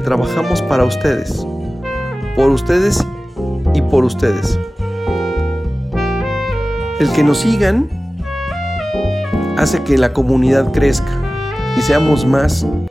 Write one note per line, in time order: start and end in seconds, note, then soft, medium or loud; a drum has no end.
0.00 0.23 C3 medium
0.00 0.28 A#4 medium
0.14 0.51 F3 medium
0.14 0.51 A#3 medium
0.14 0.51 D#4 medium
0.14 0.51 A#4 medium
0.24 0.51 A#2 medium
0.24 0.42 C5 loud
0.43 0.69 D5 medium
0.52 0.79 G#2 medium
0.52 0.95 F3 medium
0.52 0.95 A#3 medium
0.52 0.95 D#4 medium
0.52 0.96 G4 medium
0.71 0.76 D#5 medium
0.80 1.08 G2 medium
0.80 1.24 D#5 loud
1.08 1.36 F2 medium
1.36 1.64 D#2 medium
1.36 2.16 F3 medium
1.36 2.16 A#3 medium
1.36 2.17 D#4 soft
1.36 2.17 G4 medium
1.65 1.93 A#1 medium
1.84 2.14 C5 loud
1.94 2.22 C2 medium
2.12 2.22 G#4 medium
2.22 2.50 G#1 medium
2.22 2.38 G#4 medium
2.39 2.44 G4 medium
2.50 2.79 A#1 medium
2.50 3.32 F4 medium
2.79 3.07 C2 medium
3.08 3.36 A#1 medium
3.36 3.64 C2 medium
3.36 3.52 G3 medium
3.36 3.53 C4 medium
3.36 3.53 F4 medium
3.36 3.53 G#4 medium
3.65 3.93 D#2 medium
3.65 4.08 F3 medium
3.65 4.08 A#3 medium
3.65 4.08 D#4 medium
3.65 4.08 G4 medium
3.93 4.21 F#2 medium
4.14 4.26 F4 medium
4.22 4.50 G2 medium
4.22 4.41 G4 medium
4.42 4.67 A#4 medium
4.50 4.67 F2 medium
4.67 muted upright bass stroke soft
4.79 5.07 G2 medium
4.79 5.79 A#4 loud
5.07 5.35 F2 medium
5.07 5.50 C4 medium
5.07 5.50 F4 medium
5.07 5.50 G4 medium
5.07 5.50 G#4 medium
5.36 5.64 D#2 medium
5.64 5.92 C2 medium
5.92 6.20 A#1 medium
5.92 6.35 F3 medium
5.92 6.35 A#3 medium
5.92 6.35 D#4 medium
5.92 6.36 G4 medium
5.92 6.23 G4 loud
6.20 6.48 G#1 medium
6.20 6.54 C5 loud
6.49 6.77 G1 medium
6.49 7.11 A#4 loud
6.78 7.05 D2 medium
7.06 7.34 A#1 medium
7.06 7.49 F3 medium
7.06 7.49 A#3 medium
7.06 7.49 D#4 medium
7.06 7.28 F4 loud
7.06 7.50 G4 medium
7.27 7.65 A#4 loud
7.35 7.62 C2 medium
7.62 7.91 D2 medium
7.91 8.19 F2 medium
8.19 8.47 C#2 medium
8.19 8.53 C#5 medium
8.48 8.76 F2 medium
8.52 8.81 F5 loud
8.76 8.93 G#2 medium
8.76 9.26 D#5 loud
8.93 9.04 G3 medium
8.93 9.04 C4 medium
8.93 9.04 F4 medium
8.93 9.05 G#4 medium
8.93 muted upright bass stroke soft
9.04 9.32 G2 medium
9.25 10.08 C#5 medium
9.32 9.61 F2 medium
9.32 9.59 D#3 medium
9.32 9.59 G#3 medium
9.32 9.60 C#4 medium
9.32 9.60 F4 medium
9.60 9.89 D#2 medium
9.60 9.77 D#3 medium
9.60 9.77 G#3 medium
9.60 9.77 C#4 medium
9.60 9.77 F4 medium
9.90 10.17 C#2 medium
10.17 10.45 A#1 medium
10.45 10.73 G#1 medium
10.45 10.73 F3 medium
10.45 10.74 A#3 medium
10.45 10.74 D#4 medium
10.45 10.74 G4 medium
10.74 11.02 G1 medium
10.74 10.90 D#3 medium
10.74 10.90 G#3 medium
10.74 10.91 C#4 medium
10.74 10.91 F4 medium
10.94 11.19 F4 medium
11.02 11.30 F1 medium
11.23 11.54 G4 loud
11.31 11.58 G#1 medium
11.52 12.46 A4 loud
11.59 11.87 C2 medium
11.88 12.15 D2 medium
12.05 12.43 E3 medium
12.05 12.43 A3 medium
12.05 12.43 D4 medium
12.05 12.43 G4 medium
12.16 12.44 C2 medium
12.44 12.72 E2 medium
12.61 12.72 D#3 medium
12.61 12.72 A3 medium
12.61 12.72 D4 medium
12.61 12.72 F4 medium
12.72 12.88 F2 medium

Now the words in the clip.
trabajamos para ustedes. Por ustedes y por ustedes. El que nos sigan hace que la comunidad crezca y seamos más